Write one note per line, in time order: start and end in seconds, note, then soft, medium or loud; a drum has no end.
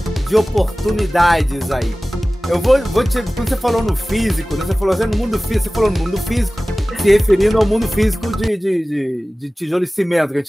0.00 8.48 F3 medium
0.00 6.39 F4 medium
0.06 0.13 F1 medium
0.06 0.10 F3 medium
0.06 0.24 A4 medium
0.06 closed hi-hat medium
0.16 kick loud
0.16 snare loud
0.16 closed hi-hat medium
0.27 0.31 F#3 medium
0.27 closed hi-hat soft
0.27 high woodblock medium
0.37 0.44 F2 medium
0.37 0.41 F3 medium
0.37 0.55 A4 loud
0.37 snare medium
0.37 open hi-hat loud
0.47 0.54 D#1 medium
0.47 closed hi-hat medium
0.58 0.62 F#3 medium
0.58 kick loud
0.58 closed hi-hat medium
0.68 0.72 F3 medium
0.68 0.92 A#4 medium
0.68 closed hi-hat soft
0.68 high woodblock soft
0.78 0.85 F1 loud
0.78 open hi-hat loud
0.89 0.96 F1 medium
0.89 0.93 F#3 medium
0.89 closed hi-hat medium
0.99 1.03 F3 medium
0.99 kick loud
0.99 snare loud
0.99 closed hi-hat medium
0.99 high woodblock medium
1.09 1.33 C5 loud
1.09 closed hi-hat soft
1.20 1.27 F1 medium
1.20 1.24 F#3 medium
1.20 open hi-hat loud
1.30 1.37 F1 medium
1.30 1.34 F3 medium
1.30 closed hi-hat medium
1.40 kick loud
1.40 closed hi-hat medium
1.40 high woodblock soft
1.51 1.55 F#3 medium
1.51 closed hi-hat soft
1.61 1.68 F2 loud
1.61 1.65 F3 medium
1.61 open hi-hat loud
1.71 1.78 F1 medium
1.71 closed hi-hat medium
1.71 high woodblock medium
1.82 1.86 F#3 medium
1.82 2.00 A#4 loud
1.82 kick loud
1.82 snare loud
1.82 closed hi-hat medium
1.92 1.96 F3 medium
1.92 closed hi-hat soft
2.02 2.09 F1 medium
2.02 open hi-hat loud
2.13 2.20 F1 medium
2.13 2.17 F#3 medium
2.13 2.31 F4 loud
2.13 closed hi-hat medium
2.13 high woodblock soft
2.23 2.27 F3 medium
2.23 kick loud
2.23 closed hi-hat medium
2.33 closed hi-hat soft
2.44 2.51 F2 loud
2.44 2.48 F#3 medium
2.44 2.62 F4 loud
2.44 open hi-hat loud
2.44 high woodblock medium
2.54 2.61 F2 medium
2.54 2.58 F3 medium
2.54 closed hi-hat medium
2.64 kick loud
2.64 snare loud
2.64 closed hi-hat medium
2.75 2.79 F#3 medium
2.75 2.93 A4 loud
2.75 closed hi-hat soft
2.85 2.92 F1 medium
2.85 2.89 F3 medium
2.85 open hi-hat loud
2.85 high woodblock soft
2.96 3.02 C2 medium
2.96 closed hi-hat medium
3.06 3.10 F#3 medium
3.06 3.24 C5 loud
3.06 kick loud
3.06 closed hi-hat medium
3.16 3.20 F3 medium
3.16 closed hi-hat soft
3.16 high woodblock medium
3.27 3.33 F1 medium
3.27 open hi-hat loud
3.37 3.44 F1 medium
3.37 3.41 F#3 medium
3.37 3.55 A#4 loud
3.37 closed hi-hat medium
3.47 3.51 F3 medium
3.47 kick loud
3.47 snare loud
3.47 closed hi-hat medium
3.58 closed hi-hat soft
3.58 high woodblock soft
3.68 3.75 F2 medium
3.68 3.72 F#3 medium
3.68 3.86 A#4 loud
3.68 snare medium
3.68 open hi-hat loud
3.78 3.85 D#1 medium
3.78 3.82 F3 medium
3.78 closed hi-hat medium
3.89 kick loud
3.89 closed hi-hat medium
3.89 high woodblock medium
3.99 4.03 F#3 medium
3.99 4.23 C5 loud
3.99 closed hi-hat soft
4.09 4.16 F1 loud
4.09 4.13 F3 medium
4.09 open hi-hat loud
4.20 4.27 F1 medium
4.20 closed hi-hat medium
4.30 4.34 F#3 medium
4.30 kick loud
4.30 snare loud
4.30 closed hi-hat medium
4.30 high woodblock soft
4.40 4.44 F3 medium
4.40 4.64 C5 loud
4.40 closed hi-hat soft
4.51 4.58 F1 loud
4.51 open hi-hat loud
4.61 4.68 F1 medium
4.61 4.65 F#3 medium
4.61 closed hi-hat medium
4.61 high woodblock medium
4.71 4.76 F3 medium
4.71 kick loud
4.71 closed hi-hat soft
4.82 closed hi-hat soft
4.92 4.99 F2 medium
4.92 4.96 F#3 medium
4.92 open hi-hat loud
5.02 5.09 F1 medium
5.02 5.07 F3 medium
5.02 closed hi-hat medium
5.02 high woodblock soft
5.13 5.31 C5 medium
5.13 kick loud
5.13 snare loud
5.13 closed hi-hat soft
5.23 5.27 F#3 medium
5.23 closed hi-hat soft
5.33 5.40 F1 loud
5.33 5.38 F3 medium
5.33 open hi-hat loud
5.33 high woodblock medium
5.44 5.51 F1 medium
5.44 5.62 A4 loud
5.44 closed hi-hat medium
5.54 5.58 F#3 medium
5.54 kick loud
5.54 closed hi-hat soft
5.64 5.69 F3 medium
5.64 closed hi-hat soft
5.75 5.82 F1 loud
5.75 5.79 D#3 medium
5.75 5.93 F4 loud
5.75 open hi-hat loud
5.75 high woodblock soft
5.85 5.92 F1 medium
5.85 5.89 F3 medium
5.85 closed hi-hat medium
5.96 6.02 F3 medium
5.96 kick loud
5.96 snare loud
5.96 closed hi-hat soft
6.06 6.24 F4 loud
6.06 closed hi-hat soft
6.06 high woodblock medium
6.16 6.23 F#1 loud
6.16 6.20 F3 medium
6.16 open hi-hat loud
6.27 6.33 F#1 medium
6.27 6.31 A3 medium
6.27 closed hi-hat medium
6.37 6.41 F3 medium
6.37 8.48 A3 medium
6.37 6.55 A#4 loud
6.37 kick loud
6.37 closed hi-hat medium
6.47 closed hi-hat soft
6.58 6.64 F1 loud
6.58 6.62 F3 medium
6.58 open hi-hat loud
6.58 high woodblock soft
6.68 6.75 F1 medium
6.68 6.72 F3 medium
6.68 6.86 A4 loud
6.68 closed hi-hat medium
6.78 kick loud
6.78 snare loud
6.78 closed hi-hat medium
6.89 6.93 F3 medium
6.89 closed hi-hat soft
6.89 high woodblock medium
6.99 7.06 F2 medium
6.99 7.03 F3 medium
6.99 7.17 A4 loud
6.99 snare medium
6.99 open hi-hat loud
7.09 7.16 D#1 medium
7.09 closed hi-hat medium
7.20 7.24 F3 medium
7.20 kick loud
7.20 closed hi-hat medium
7.30 7.34 F3 medium
7.30 7.54 A#4 medium
7.30 closed hi-hat soft
7.30 high woodblock soft
7.40 7.47 F1 loud
7.40 open hi-hat loud
7.51 7.58 F1 medium
7.51 7.55 F3 medium
7.51 7.62 C4 medium
7.51 closed hi-hat medium
7.61 7.65 F3 medium
7.61 kick loud
7.61 snare loud
7.61 closed hi-hat medium
7.61 high woodblock medium
7.71 7.95 C5 loud
7.71 closed hi-hat soft
7.82 7.89 F1 loud
7.82 7.86 F3 medium
7.82 7.93 D#4 medium
7.82 open hi-hat loud
7.92 7.99 F1 medium
7.92 7.96 F3 medium
7.92 closed hi-hat medium
8.02 kick loud
8.02 closed hi-hat medium
8.02 high woodblock soft
8.13 8.17 F3 medium
8.13 closed hi-hat soft
8.23 8.30 F2 loud
8.23 8.27 F3 medium
8.23 open hi-hat loud
8.33 8.40 F1 medium
8.33 closed hi-hat medium
8.33 high woodblock medium
8.44 8.48 F3 medium
8.44 8.48 A#4 loud
8.44 kick loud
8.44 snare loud
8.44 closed hi-hat medium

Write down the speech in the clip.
de oportunidades aí. Eu vou, vou te, quando você falou no físico, né, você falou assim, no mundo físico, você falou no mundo físico, se referindo ao mundo físico de, de, de, de tijolo e cimento, que a gente